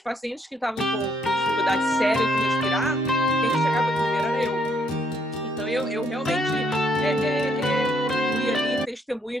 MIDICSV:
0, 0, Header, 1, 3, 480
1, 0, Start_track
1, 0, Key_signature, -3, "minor"
1, 0, Tempo, 913242
1, 407, Time_signature, 6, 3, 24, 8
1, 4657, End_track
2, 0, Start_track
2, 0, Title_t, "Electric slide guitar"
2, 0, Program_c, 0, 29
2, 423, Note_on_c, 0, 67, 70
2, 486, Note_off_c, 0, 67, 0
2, 662, Note_on_c, 0, 70, 65
2, 1133, Note_off_c, 0, 70, 0
2, 1135, Note_on_c, 0, 72, 71
2, 1378, Note_off_c, 0, 72, 0
2, 1383, Note_on_c, 0, 74, 82
2, 1445, Note_off_c, 0, 74, 0
2, 1624, Note_on_c, 0, 72, 74
2, 1862, Note_off_c, 0, 72, 0
2, 1863, Note_on_c, 0, 70, 66
2, 2554, Note_off_c, 0, 70, 0
2, 3298, Note_on_c, 0, 66, 66
2, 3533, Note_on_c, 0, 69, 62
2, 3540, Note_off_c, 0, 66, 0
2, 4009, Note_off_c, 0, 69, 0
2, 4011, Note_on_c, 0, 71, 74
2, 4257, Note_off_c, 0, 71, 0
2, 4259, Note_on_c, 0, 72, 76
2, 4492, Note_on_c, 0, 74, 73
2, 4501, Note_off_c, 0, 72, 0
2, 4657, Note_off_c, 0, 74, 0
2, 4657, End_track
3, 0, Start_track
3, 0, Title_t, "Steel-string acoustic guitar"
3, 0, Program_c, 1, 25
3, 405, Note_on_c, 1, 48, 51
3, 408, Note_on_c, 1, 67, 50
3, 528, Note_on_c, 1, 60, 42
3, 645, Note_off_c, 1, 67, 0
3, 647, Note_on_c, 1, 67, 50
3, 766, Note_on_c, 1, 63, 42
3, 884, Note_off_c, 1, 60, 0
3, 890, Note_on_c, 1, 60, 46
3, 1005, Note_off_c, 1, 63, 0
3, 1007, Note_on_c, 1, 63, 46
3, 1119, Note_off_c, 1, 48, 0
3, 1125, Note_on_c, 1, 48, 57
3, 1126, Note_off_c, 1, 67, 0
3, 1128, Note_on_c, 1, 67, 42
3, 1242, Note_off_c, 1, 60, 0
3, 1248, Note_on_c, 1, 60, 46
3, 1370, Note_off_c, 1, 67, 0
3, 1372, Note_on_c, 1, 67, 52
3, 1482, Note_off_c, 1, 63, 0
3, 1485, Note_on_c, 1, 63, 45
3, 1598, Note_off_c, 1, 60, 0
3, 1604, Note_on_c, 1, 60, 42
3, 1720, Note_off_c, 1, 63, 0
3, 1722, Note_on_c, 1, 63, 43
3, 1837, Note_off_c, 1, 48, 0
3, 1839, Note_on_c, 1, 51, 54
3, 1840, Note_off_c, 1, 67, 0
3, 1842, Note_on_c, 1, 67, 47
3, 1893, Note_off_c, 1, 60, 0
3, 1963, Note_on_c, 1, 58, 39
3, 2076, Note_off_c, 1, 67, 0
3, 2082, Note_on_c, 1, 67, 51
3, 2203, Note_off_c, 1, 63, 0
3, 2205, Note_on_c, 1, 63, 48
3, 2320, Note_off_c, 1, 58, 0
3, 2326, Note_on_c, 1, 58, 49
3, 2438, Note_off_c, 1, 63, 0
3, 2444, Note_on_c, 1, 63, 42
3, 2561, Note_off_c, 1, 51, 0
3, 2561, Note_off_c, 1, 67, 0
3, 2565, Note_on_c, 1, 51, 58
3, 2570, Note_on_c, 1, 67, 42
3, 2683, Note_off_c, 1, 58, 0
3, 2689, Note_on_c, 1, 58, 48
3, 2797, Note_off_c, 1, 67, 0
3, 2803, Note_on_c, 1, 67, 49
3, 2921, Note_off_c, 1, 63, 0
3, 2927, Note_on_c, 1, 63, 43
3, 3041, Note_off_c, 1, 58, 0
3, 3048, Note_on_c, 1, 58, 45
3, 3163, Note_off_c, 1, 63, 0
3, 3170, Note_on_c, 1, 63, 44
3, 3284, Note_off_c, 1, 51, 0
3, 3286, Note_on_c, 1, 50, 58
3, 3287, Note_off_c, 1, 63, 0
3, 3289, Note_on_c, 1, 66, 43
3, 3333, Note_off_c, 1, 67, 0
3, 3335, Note_off_c, 1, 58, 0
3, 3412, Note_on_c, 1, 57, 50
3, 3526, Note_off_c, 1, 66, 0
3, 3532, Note_on_c, 1, 66, 55
3, 3654, Note_on_c, 1, 60, 48
3, 3766, Note_off_c, 1, 57, 0
3, 3772, Note_on_c, 1, 57, 46
3, 3884, Note_off_c, 1, 60, 0
3, 3886, Note_on_c, 1, 60, 48
3, 4000, Note_off_c, 1, 50, 0
3, 4003, Note_off_c, 1, 66, 0
3, 4006, Note_on_c, 1, 50, 55
3, 4010, Note_on_c, 1, 66, 50
3, 4120, Note_off_c, 1, 57, 0
3, 4127, Note_on_c, 1, 57, 50
3, 4245, Note_off_c, 1, 66, 0
3, 4251, Note_on_c, 1, 66, 55
3, 4372, Note_off_c, 1, 60, 0
3, 4374, Note_on_c, 1, 60, 44
3, 4487, Note_off_c, 1, 57, 0
3, 4495, Note_on_c, 1, 57, 47
3, 4605, Note_off_c, 1, 60, 0
3, 4612, Note_on_c, 1, 60, 50
3, 4657, Note_off_c, 1, 50, 0
3, 4657, Note_off_c, 1, 57, 0
3, 4657, Note_off_c, 1, 60, 0
3, 4657, Note_off_c, 1, 66, 0
3, 4657, End_track
0, 0, End_of_file